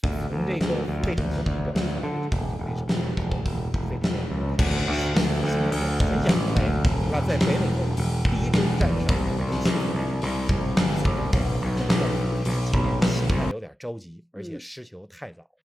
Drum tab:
CC |----------------|----------------|x---------------|----------------|
HH |o---o---o---o---|o---o---o---o---|----o---o---o---|o---o---o---o---|
SD |----o----o--o---|----o-------o---|----o-------o---|---oo-------o---|
BD |o------oo-o-----|o-----ooo-o-----|o---------o---o-|o---------o---o-|

CC |----------------|----------------|
HH |o---o---o---o---|o---o---o---o---|
SD |---oo-------o---|---oo-------o---|
BD |o---------o---o-|o---------o---o-|